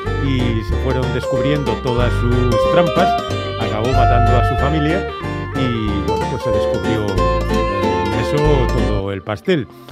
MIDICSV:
0, 0, Header, 1, 5, 480
1, 0, Start_track
1, 0, Key_signature, -2, "minor"
1, 0, Tempo, 322581
1, 77, Time_signature, 4, 2, 24, 8
1, 13416, End_track
2, 0, Start_track
2, 0, Title_t, "Steel-string acoustic guitar"
2, 0, Program_c, 0, 25
2, 1342, Note_on_c, 0, 69, 71
2, 1417, Note_off_c, 0, 69, 0
2, 1525, Note_on_c, 0, 70, 78
2, 1827, Note_off_c, 0, 70, 0
2, 1827, Note_on_c, 0, 72, 84
2, 2308, Note_off_c, 0, 72, 0
2, 2314, Note_on_c, 0, 70, 72
2, 2468, Note_off_c, 0, 70, 0
2, 2474, Note_on_c, 0, 69, 80
2, 2553, Note_off_c, 0, 69, 0
2, 2783, Note_on_c, 0, 70, 84
2, 3744, Note_on_c, 0, 72, 97
2, 3761, Note_off_c, 0, 70, 0
2, 4181, Note_off_c, 0, 72, 0
2, 4263, Note_on_c, 0, 75, 89
2, 4424, Note_off_c, 0, 75, 0
2, 4452, Note_on_c, 0, 77, 96
2, 4695, Note_off_c, 0, 77, 0
2, 4736, Note_on_c, 0, 75, 89
2, 4901, Note_off_c, 0, 75, 0
2, 4916, Note_on_c, 0, 74, 95
2, 5687, Note_off_c, 0, 74, 0
2, 5721, Note_on_c, 0, 77, 92
2, 7541, Note_off_c, 0, 77, 0
2, 9047, Note_on_c, 0, 69, 82
2, 9154, Note_off_c, 0, 69, 0
2, 9172, Note_on_c, 0, 69, 69
2, 9239, Note_off_c, 0, 69, 0
2, 9239, Note_on_c, 0, 70, 88
2, 9525, Note_off_c, 0, 70, 0
2, 9525, Note_on_c, 0, 72, 94
2, 9984, Note_off_c, 0, 72, 0
2, 10029, Note_on_c, 0, 70, 87
2, 10445, Note_off_c, 0, 70, 0
2, 10538, Note_on_c, 0, 70, 91
2, 10594, Note_off_c, 0, 70, 0
2, 10681, Note_on_c, 0, 72, 96
2, 10955, Note_off_c, 0, 72, 0
2, 11021, Note_on_c, 0, 74, 86
2, 11137, Note_off_c, 0, 74, 0
2, 11216, Note_on_c, 0, 72, 101
2, 11614, Note_off_c, 0, 72, 0
2, 11656, Note_on_c, 0, 69, 91
2, 11924, Note_off_c, 0, 69, 0
2, 11985, Note_on_c, 0, 70, 80
2, 12100, Note_off_c, 0, 70, 0
2, 12158, Note_on_c, 0, 72, 90
2, 12417, Note_off_c, 0, 72, 0
2, 12460, Note_on_c, 0, 69, 91
2, 12864, Note_off_c, 0, 69, 0
2, 12928, Note_on_c, 0, 74, 99
2, 13416, Note_off_c, 0, 74, 0
2, 13416, End_track
3, 0, Start_track
3, 0, Title_t, "Clarinet"
3, 0, Program_c, 1, 71
3, 86, Note_on_c, 1, 69, 105
3, 381, Note_on_c, 1, 65, 88
3, 403, Note_off_c, 1, 69, 0
3, 552, Note_off_c, 1, 65, 0
3, 561, Note_on_c, 1, 65, 80
3, 1333, Note_off_c, 1, 65, 0
3, 2000, Note_on_c, 1, 67, 92
3, 5772, Note_off_c, 1, 67, 0
3, 5827, Note_on_c, 1, 69, 107
3, 7207, Note_off_c, 1, 69, 0
3, 7266, Note_on_c, 1, 70, 95
3, 7575, Note_on_c, 1, 67, 84
3, 7597, Note_off_c, 1, 70, 0
3, 7745, Note_on_c, 1, 65, 85
3, 7767, Note_off_c, 1, 67, 0
3, 8217, Note_on_c, 1, 69, 91
3, 8239, Note_off_c, 1, 65, 0
3, 8551, Note_on_c, 1, 67, 80
3, 8574, Note_off_c, 1, 69, 0
3, 9077, Note_off_c, 1, 67, 0
3, 9693, Note_on_c, 1, 65, 102
3, 13416, Note_off_c, 1, 65, 0
3, 13416, End_track
4, 0, Start_track
4, 0, Title_t, "Steel-string acoustic guitar"
4, 0, Program_c, 2, 25
4, 84, Note_on_c, 2, 50, 59
4, 91, Note_on_c, 2, 53, 66
4, 93, Note_on_c, 2, 62, 61
4, 95, Note_on_c, 2, 58, 61
4, 96, Note_on_c, 2, 67, 62
4, 383, Note_off_c, 2, 50, 0
4, 387, Note_off_c, 2, 53, 0
4, 388, Note_off_c, 2, 62, 0
4, 389, Note_off_c, 2, 58, 0
4, 389, Note_off_c, 2, 67, 0
4, 579, Note_on_c, 2, 50, 77
4, 579, Note_on_c, 2, 53, 86
4, 587, Note_on_c, 2, 58, 90
4, 587, Note_on_c, 2, 67, 85
4, 590, Note_on_c, 2, 62, 85
4, 731, Note_off_c, 2, 50, 0
4, 731, Note_off_c, 2, 53, 0
4, 735, Note_off_c, 2, 58, 0
4, 735, Note_off_c, 2, 67, 0
4, 736, Note_off_c, 2, 62, 0
4, 1064, Note_on_c, 2, 50, 63
4, 1068, Note_on_c, 2, 53, 61
4, 1072, Note_on_c, 2, 62, 67
4, 1073, Note_on_c, 2, 58, 68
4, 1076, Note_on_c, 2, 67, 75
4, 1352, Note_off_c, 2, 50, 0
4, 1354, Note_off_c, 2, 53, 0
4, 1356, Note_off_c, 2, 62, 0
4, 1357, Note_off_c, 2, 58, 0
4, 1358, Note_off_c, 2, 67, 0
4, 1526, Note_on_c, 2, 50, 81
4, 1534, Note_on_c, 2, 53, 72
4, 1534, Note_on_c, 2, 58, 85
4, 1534, Note_on_c, 2, 67, 81
4, 1537, Note_on_c, 2, 62, 89
4, 1683, Note_off_c, 2, 50, 0
4, 1687, Note_off_c, 2, 53, 0
4, 1687, Note_off_c, 2, 58, 0
4, 1688, Note_off_c, 2, 67, 0
4, 1689, Note_off_c, 2, 62, 0
4, 2007, Note_on_c, 2, 48, 57
4, 2016, Note_on_c, 2, 55, 58
4, 2021, Note_on_c, 2, 58, 53
4, 2022, Note_on_c, 2, 67, 64
4, 2025, Note_on_c, 2, 63, 62
4, 2303, Note_off_c, 2, 48, 0
4, 2307, Note_off_c, 2, 55, 0
4, 2310, Note_off_c, 2, 58, 0
4, 2310, Note_off_c, 2, 67, 0
4, 2312, Note_off_c, 2, 63, 0
4, 2473, Note_on_c, 2, 48, 79
4, 2475, Note_on_c, 2, 58, 89
4, 2482, Note_on_c, 2, 55, 80
4, 2489, Note_on_c, 2, 67, 87
4, 2493, Note_on_c, 2, 63, 77
4, 2636, Note_off_c, 2, 48, 0
4, 2637, Note_off_c, 2, 58, 0
4, 2641, Note_off_c, 2, 55, 0
4, 2644, Note_off_c, 2, 67, 0
4, 2646, Note_off_c, 2, 63, 0
4, 2969, Note_on_c, 2, 55, 63
4, 2973, Note_on_c, 2, 48, 58
4, 2978, Note_on_c, 2, 58, 66
4, 2980, Note_on_c, 2, 63, 67
4, 2984, Note_on_c, 2, 67, 67
4, 3263, Note_off_c, 2, 55, 0
4, 3265, Note_off_c, 2, 48, 0
4, 3268, Note_off_c, 2, 58, 0
4, 3269, Note_off_c, 2, 63, 0
4, 3271, Note_off_c, 2, 67, 0
4, 3442, Note_on_c, 2, 55, 80
4, 3445, Note_on_c, 2, 63, 74
4, 3449, Note_on_c, 2, 48, 75
4, 3449, Note_on_c, 2, 58, 78
4, 3461, Note_on_c, 2, 67, 84
4, 3600, Note_off_c, 2, 55, 0
4, 3602, Note_off_c, 2, 63, 0
4, 3603, Note_off_c, 2, 48, 0
4, 3603, Note_off_c, 2, 58, 0
4, 3609, Note_off_c, 2, 67, 0
4, 3923, Note_on_c, 2, 48, 58
4, 3934, Note_on_c, 2, 63, 66
4, 3937, Note_on_c, 2, 58, 58
4, 3942, Note_on_c, 2, 55, 56
4, 3950, Note_on_c, 2, 67, 73
4, 4220, Note_off_c, 2, 48, 0
4, 4225, Note_off_c, 2, 63, 0
4, 4226, Note_off_c, 2, 58, 0
4, 4229, Note_off_c, 2, 55, 0
4, 4233, Note_off_c, 2, 67, 0
4, 4396, Note_on_c, 2, 48, 77
4, 4404, Note_on_c, 2, 58, 79
4, 4410, Note_on_c, 2, 55, 81
4, 4419, Note_on_c, 2, 63, 93
4, 4424, Note_on_c, 2, 67, 85
4, 4556, Note_off_c, 2, 48, 0
4, 4560, Note_off_c, 2, 58, 0
4, 4563, Note_off_c, 2, 55, 0
4, 4568, Note_off_c, 2, 63, 0
4, 4570, Note_off_c, 2, 67, 0
4, 4904, Note_on_c, 2, 48, 62
4, 4906, Note_on_c, 2, 55, 66
4, 4912, Note_on_c, 2, 58, 63
4, 4914, Note_on_c, 2, 63, 67
4, 4920, Note_on_c, 2, 67, 72
4, 5189, Note_off_c, 2, 48, 0
4, 5191, Note_off_c, 2, 55, 0
4, 5194, Note_off_c, 2, 58, 0
4, 5194, Note_off_c, 2, 63, 0
4, 5198, Note_off_c, 2, 67, 0
4, 5368, Note_on_c, 2, 48, 73
4, 5368, Note_on_c, 2, 55, 84
4, 5370, Note_on_c, 2, 63, 91
4, 5374, Note_on_c, 2, 58, 85
4, 5388, Note_on_c, 2, 67, 83
4, 5522, Note_off_c, 2, 48, 0
4, 5522, Note_off_c, 2, 55, 0
4, 5523, Note_off_c, 2, 63, 0
4, 5525, Note_off_c, 2, 58, 0
4, 5532, Note_off_c, 2, 67, 0
4, 5858, Note_on_c, 2, 53, 63
4, 5862, Note_on_c, 2, 50, 59
4, 5863, Note_on_c, 2, 67, 66
4, 5866, Note_on_c, 2, 58, 71
4, 5867, Note_on_c, 2, 62, 63
4, 6146, Note_off_c, 2, 53, 0
4, 6148, Note_off_c, 2, 50, 0
4, 6149, Note_off_c, 2, 67, 0
4, 6150, Note_off_c, 2, 58, 0
4, 6151, Note_off_c, 2, 62, 0
4, 6341, Note_on_c, 2, 50, 80
4, 6341, Note_on_c, 2, 53, 82
4, 6347, Note_on_c, 2, 67, 85
4, 6349, Note_on_c, 2, 58, 81
4, 6353, Note_on_c, 2, 62, 92
4, 6488, Note_off_c, 2, 50, 0
4, 6488, Note_off_c, 2, 53, 0
4, 6491, Note_off_c, 2, 67, 0
4, 6492, Note_off_c, 2, 58, 0
4, 6494, Note_off_c, 2, 62, 0
4, 6819, Note_on_c, 2, 50, 64
4, 6820, Note_on_c, 2, 53, 65
4, 6826, Note_on_c, 2, 62, 63
4, 6827, Note_on_c, 2, 58, 60
4, 6829, Note_on_c, 2, 67, 72
4, 7106, Note_off_c, 2, 50, 0
4, 7107, Note_off_c, 2, 53, 0
4, 7110, Note_off_c, 2, 58, 0
4, 7110, Note_off_c, 2, 62, 0
4, 7112, Note_off_c, 2, 67, 0
4, 7271, Note_on_c, 2, 50, 82
4, 7278, Note_on_c, 2, 53, 78
4, 7286, Note_on_c, 2, 58, 83
4, 7288, Note_on_c, 2, 62, 85
4, 7290, Note_on_c, 2, 67, 87
4, 7433, Note_off_c, 2, 50, 0
4, 7436, Note_off_c, 2, 53, 0
4, 7440, Note_off_c, 2, 58, 0
4, 7441, Note_off_c, 2, 62, 0
4, 7442, Note_off_c, 2, 67, 0
4, 7774, Note_on_c, 2, 50, 60
4, 7788, Note_on_c, 2, 53, 61
4, 7790, Note_on_c, 2, 58, 58
4, 7795, Note_on_c, 2, 62, 65
4, 7795, Note_on_c, 2, 67, 70
4, 8064, Note_off_c, 2, 50, 0
4, 8071, Note_off_c, 2, 53, 0
4, 8072, Note_off_c, 2, 58, 0
4, 8074, Note_off_c, 2, 67, 0
4, 8075, Note_off_c, 2, 62, 0
4, 8254, Note_on_c, 2, 50, 76
4, 8265, Note_on_c, 2, 62, 85
4, 8268, Note_on_c, 2, 53, 84
4, 8268, Note_on_c, 2, 58, 79
4, 8275, Note_on_c, 2, 67, 87
4, 8404, Note_off_c, 2, 50, 0
4, 8410, Note_off_c, 2, 62, 0
4, 8412, Note_off_c, 2, 53, 0
4, 8412, Note_off_c, 2, 58, 0
4, 8415, Note_off_c, 2, 67, 0
4, 8742, Note_on_c, 2, 50, 58
4, 8746, Note_on_c, 2, 53, 63
4, 8750, Note_on_c, 2, 62, 68
4, 8752, Note_on_c, 2, 67, 65
4, 8756, Note_on_c, 2, 58, 62
4, 9028, Note_off_c, 2, 50, 0
4, 9030, Note_off_c, 2, 53, 0
4, 9033, Note_off_c, 2, 62, 0
4, 9033, Note_off_c, 2, 67, 0
4, 9036, Note_off_c, 2, 58, 0
4, 9236, Note_on_c, 2, 50, 69
4, 9238, Note_on_c, 2, 53, 74
4, 9245, Note_on_c, 2, 62, 84
4, 9249, Note_on_c, 2, 58, 82
4, 9256, Note_on_c, 2, 67, 81
4, 9376, Note_off_c, 2, 50, 0
4, 9377, Note_off_c, 2, 53, 0
4, 9380, Note_off_c, 2, 62, 0
4, 9382, Note_off_c, 2, 58, 0
4, 9386, Note_off_c, 2, 67, 0
4, 9716, Note_on_c, 2, 57, 53
4, 9718, Note_on_c, 2, 50, 60
4, 9726, Note_on_c, 2, 69, 62
4, 9727, Note_on_c, 2, 60, 62
4, 9727, Note_on_c, 2, 66, 67
4, 9996, Note_off_c, 2, 57, 0
4, 9997, Note_off_c, 2, 50, 0
4, 10001, Note_off_c, 2, 69, 0
4, 10002, Note_off_c, 2, 60, 0
4, 10002, Note_off_c, 2, 66, 0
4, 10171, Note_on_c, 2, 50, 77
4, 10178, Note_on_c, 2, 57, 80
4, 10179, Note_on_c, 2, 66, 96
4, 10183, Note_on_c, 2, 69, 89
4, 10188, Note_on_c, 2, 60, 90
4, 10324, Note_off_c, 2, 50, 0
4, 10328, Note_off_c, 2, 57, 0
4, 10328, Note_off_c, 2, 66, 0
4, 10330, Note_off_c, 2, 69, 0
4, 10333, Note_off_c, 2, 60, 0
4, 10655, Note_on_c, 2, 50, 61
4, 10659, Note_on_c, 2, 66, 62
4, 10662, Note_on_c, 2, 57, 62
4, 10667, Note_on_c, 2, 69, 71
4, 10669, Note_on_c, 2, 60, 61
4, 10946, Note_off_c, 2, 50, 0
4, 10948, Note_off_c, 2, 66, 0
4, 10950, Note_off_c, 2, 57, 0
4, 10952, Note_off_c, 2, 69, 0
4, 10953, Note_off_c, 2, 60, 0
4, 11139, Note_on_c, 2, 60, 76
4, 11144, Note_on_c, 2, 50, 81
4, 11146, Note_on_c, 2, 66, 81
4, 11148, Note_on_c, 2, 57, 89
4, 11160, Note_on_c, 2, 69, 86
4, 11289, Note_off_c, 2, 60, 0
4, 11291, Note_off_c, 2, 50, 0
4, 11292, Note_off_c, 2, 66, 0
4, 11293, Note_off_c, 2, 57, 0
4, 11299, Note_off_c, 2, 69, 0
4, 11625, Note_on_c, 2, 50, 59
4, 11632, Note_on_c, 2, 69, 66
4, 11633, Note_on_c, 2, 57, 61
4, 11633, Note_on_c, 2, 60, 63
4, 11642, Note_on_c, 2, 66, 67
4, 11912, Note_off_c, 2, 50, 0
4, 11916, Note_off_c, 2, 57, 0
4, 11916, Note_off_c, 2, 60, 0
4, 11916, Note_off_c, 2, 69, 0
4, 11921, Note_off_c, 2, 66, 0
4, 12075, Note_on_c, 2, 50, 83
4, 12076, Note_on_c, 2, 57, 80
4, 12082, Note_on_c, 2, 66, 85
4, 12085, Note_on_c, 2, 60, 89
4, 12095, Note_on_c, 2, 69, 96
4, 12238, Note_off_c, 2, 50, 0
4, 12239, Note_off_c, 2, 57, 0
4, 12241, Note_off_c, 2, 66, 0
4, 12243, Note_off_c, 2, 60, 0
4, 12248, Note_off_c, 2, 69, 0
4, 12562, Note_on_c, 2, 50, 62
4, 12564, Note_on_c, 2, 57, 65
4, 12567, Note_on_c, 2, 60, 70
4, 12567, Note_on_c, 2, 66, 72
4, 12571, Note_on_c, 2, 69, 69
4, 12862, Note_off_c, 2, 50, 0
4, 12863, Note_off_c, 2, 57, 0
4, 12864, Note_off_c, 2, 60, 0
4, 12864, Note_off_c, 2, 66, 0
4, 12866, Note_off_c, 2, 69, 0
4, 13051, Note_on_c, 2, 50, 74
4, 13057, Note_on_c, 2, 57, 86
4, 13059, Note_on_c, 2, 66, 84
4, 13063, Note_on_c, 2, 60, 83
4, 13066, Note_on_c, 2, 69, 90
4, 13207, Note_off_c, 2, 50, 0
4, 13210, Note_off_c, 2, 57, 0
4, 13211, Note_off_c, 2, 66, 0
4, 13213, Note_off_c, 2, 60, 0
4, 13214, Note_off_c, 2, 69, 0
4, 13416, End_track
5, 0, Start_track
5, 0, Title_t, "Upright bass"
5, 0, Program_c, 3, 32
5, 65, Note_on_c, 3, 31, 80
5, 836, Note_off_c, 3, 31, 0
5, 1016, Note_on_c, 3, 38, 84
5, 1790, Note_off_c, 3, 38, 0
5, 1982, Note_on_c, 3, 36, 77
5, 2753, Note_off_c, 3, 36, 0
5, 2918, Note_on_c, 3, 31, 81
5, 3699, Note_off_c, 3, 31, 0
5, 3900, Note_on_c, 3, 36, 84
5, 4671, Note_off_c, 3, 36, 0
5, 4886, Note_on_c, 3, 31, 88
5, 5646, Note_off_c, 3, 31, 0
5, 5826, Note_on_c, 3, 31, 88
5, 6594, Note_off_c, 3, 31, 0
5, 6801, Note_on_c, 3, 38, 82
5, 7563, Note_off_c, 3, 38, 0
5, 7743, Note_on_c, 3, 31, 76
5, 8513, Note_off_c, 3, 31, 0
5, 8707, Note_on_c, 3, 38, 78
5, 9476, Note_off_c, 3, 38, 0
5, 9669, Note_on_c, 3, 38, 77
5, 10438, Note_off_c, 3, 38, 0
5, 10639, Note_on_c, 3, 33, 76
5, 11405, Note_off_c, 3, 33, 0
5, 11582, Note_on_c, 3, 38, 79
5, 12356, Note_off_c, 3, 38, 0
5, 12556, Note_on_c, 3, 33, 82
5, 13325, Note_off_c, 3, 33, 0
5, 13416, End_track
0, 0, End_of_file